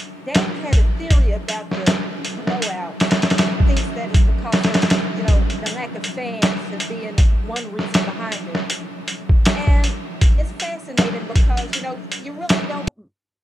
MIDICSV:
0, 0, Header, 1, 2, 480
1, 0, Start_track
1, 0, Tempo, 759494
1, 698, Time_signature, 4, 2, 24, 8
1, 8141, End_track
2, 0, Start_track
2, 0, Title_t, "Drums"
2, 218, Note_on_c, 9, 42, 82
2, 225, Note_on_c, 9, 38, 114
2, 282, Note_off_c, 9, 42, 0
2, 288, Note_off_c, 9, 38, 0
2, 459, Note_on_c, 9, 36, 93
2, 459, Note_on_c, 9, 42, 64
2, 522, Note_off_c, 9, 36, 0
2, 523, Note_off_c, 9, 42, 0
2, 698, Note_on_c, 9, 36, 98
2, 698, Note_on_c, 9, 42, 80
2, 761, Note_off_c, 9, 36, 0
2, 761, Note_off_c, 9, 42, 0
2, 938, Note_on_c, 9, 42, 64
2, 1001, Note_off_c, 9, 42, 0
2, 1083, Note_on_c, 9, 38, 35
2, 1147, Note_off_c, 9, 38, 0
2, 1178, Note_on_c, 9, 42, 88
2, 1185, Note_on_c, 9, 38, 115
2, 1242, Note_off_c, 9, 42, 0
2, 1248, Note_off_c, 9, 38, 0
2, 1419, Note_on_c, 9, 42, 64
2, 1482, Note_off_c, 9, 42, 0
2, 1563, Note_on_c, 9, 38, 45
2, 1626, Note_off_c, 9, 38, 0
2, 1656, Note_on_c, 9, 42, 83
2, 1720, Note_off_c, 9, 42, 0
2, 1897, Note_on_c, 9, 42, 62
2, 1903, Note_on_c, 9, 38, 85
2, 1960, Note_off_c, 9, 42, 0
2, 1964, Note_on_c, 9, 42, 62
2, 1966, Note_off_c, 9, 38, 0
2, 1970, Note_on_c, 9, 38, 85
2, 2027, Note_off_c, 9, 42, 0
2, 2034, Note_off_c, 9, 38, 0
2, 2036, Note_on_c, 9, 42, 62
2, 2042, Note_on_c, 9, 38, 82
2, 2087, Note_off_c, 9, 42, 0
2, 2087, Note_on_c, 9, 42, 65
2, 2093, Note_off_c, 9, 38, 0
2, 2093, Note_on_c, 9, 38, 85
2, 2137, Note_off_c, 9, 42, 0
2, 2137, Note_on_c, 9, 42, 84
2, 2143, Note_off_c, 9, 38, 0
2, 2143, Note_on_c, 9, 38, 110
2, 2200, Note_off_c, 9, 42, 0
2, 2207, Note_off_c, 9, 38, 0
2, 2276, Note_on_c, 9, 36, 89
2, 2339, Note_off_c, 9, 36, 0
2, 2380, Note_on_c, 9, 42, 66
2, 2444, Note_off_c, 9, 42, 0
2, 2619, Note_on_c, 9, 36, 100
2, 2619, Note_on_c, 9, 42, 77
2, 2682, Note_off_c, 9, 36, 0
2, 2682, Note_off_c, 9, 42, 0
2, 2859, Note_on_c, 9, 42, 58
2, 2866, Note_on_c, 9, 38, 77
2, 2922, Note_off_c, 9, 42, 0
2, 2929, Note_off_c, 9, 38, 0
2, 2929, Note_on_c, 9, 42, 59
2, 2936, Note_on_c, 9, 38, 77
2, 2993, Note_off_c, 9, 42, 0
2, 2996, Note_on_c, 9, 42, 61
2, 2999, Note_off_c, 9, 38, 0
2, 3002, Note_on_c, 9, 38, 81
2, 3046, Note_off_c, 9, 42, 0
2, 3046, Note_on_c, 9, 42, 62
2, 3053, Note_off_c, 9, 38, 0
2, 3053, Note_on_c, 9, 38, 80
2, 3098, Note_off_c, 9, 42, 0
2, 3098, Note_on_c, 9, 42, 83
2, 3104, Note_off_c, 9, 38, 0
2, 3104, Note_on_c, 9, 38, 112
2, 3161, Note_off_c, 9, 42, 0
2, 3167, Note_off_c, 9, 38, 0
2, 3337, Note_on_c, 9, 42, 61
2, 3338, Note_on_c, 9, 36, 85
2, 3400, Note_off_c, 9, 42, 0
2, 3401, Note_off_c, 9, 36, 0
2, 3475, Note_on_c, 9, 42, 38
2, 3539, Note_off_c, 9, 42, 0
2, 3578, Note_on_c, 9, 42, 87
2, 3641, Note_off_c, 9, 42, 0
2, 3816, Note_on_c, 9, 42, 66
2, 3880, Note_off_c, 9, 42, 0
2, 4058, Note_on_c, 9, 42, 87
2, 4064, Note_on_c, 9, 38, 114
2, 4121, Note_off_c, 9, 42, 0
2, 4128, Note_off_c, 9, 38, 0
2, 4298, Note_on_c, 9, 42, 77
2, 4361, Note_off_c, 9, 42, 0
2, 4537, Note_on_c, 9, 42, 79
2, 4538, Note_on_c, 9, 36, 95
2, 4600, Note_off_c, 9, 42, 0
2, 4601, Note_off_c, 9, 36, 0
2, 4778, Note_on_c, 9, 42, 61
2, 4842, Note_off_c, 9, 42, 0
2, 4923, Note_on_c, 9, 38, 37
2, 4986, Note_off_c, 9, 38, 0
2, 5018, Note_on_c, 9, 42, 81
2, 5024, Note_on_c, 9, 38, 109
2, 5081, Note_off_c, 9, 42, 0
2, 5088, Note_off_c, 9, 38, 0
2, 5258, Note_on_c, 9, 42, 63
2, 5321, Note_off_c, 9, 42, 0
2, 5402, Note_on_c, 9, 38, 43
2, 5465, Note_off_c, 9, 38, 0
2, 5497, Note_on_c, 9, 42, 86
2, 5560, Note_off_c, 9, 42, 0
2, 5737, Note_on_c, 9, 42, 65
2, 5800, Note_off_c, 9, 42, 0
2, 5874, Note_on_c, 9, 36, 89
2, 5937, Note_off_c, 9, 36, 0
2, 5975, Note_on_c, 9, 42, 86
2, 5982, Note_on_c, 9, 38, 115
2, 6039, Note_off_c, 9, 42, 0
2, 6045, Note_off_c, 9, 38, 0
2, 6114, Note_on_c, 9, 36, 91
2, 6177, Note_off_c, 9, 36, 0
2, 6217, Note_on_c, 9, 42, 68
2, 6280, Note_off_c, 9, 42, 0
2, 6455, Note_on_c, 9, 42, 80
2, 6456, Note_on_c, 9, 36, 105
2, 6519, Note_off_c, 9, 42, 0
2, 6520, Note_off_c, 9, 36, 0
2, 6697, Note_on_c, 9, 42, 63
2, 6760, Note_off_c, 9, 42, 0
2, 6936, Note_on_c, 9, 42, 86
2, 6942, Note_on_c, 9, 38, 107
2, 6999, Note_off_c, 9, 42, 0
2, 7006, Note_off_c, 9, 38, 0
2, 7176, Note_on_c, 9, 42, 62
2, 7177, Note_on_c, 9, 36, 86
2, 7240, Note_off_c, 9, 36, 0
2, 7240, Note_off_c, 9, 42, 0
2, 7314, Note_on_c, 9, 42, 41
2, 7377, Note_off_c, 9, 42, 0
2, 7414, Note_on_c, 9, 42, 87
2, 7477, Note_off_c, 9, 42, 0
2, 7657, Note_on_c, 9, 42, 65
2, 7720, Note_off_c, 9, 42, 0
2, 7895, Note_on_c, 9, 42, 88
2, 7902, Note_on_c, 9, 38, 119
2, 7958, Note_off_c, 9, 42, 0
2, 7965, Note_off_c, 9, 38, 0
2, 8141, End_track
0, 0, End_of_file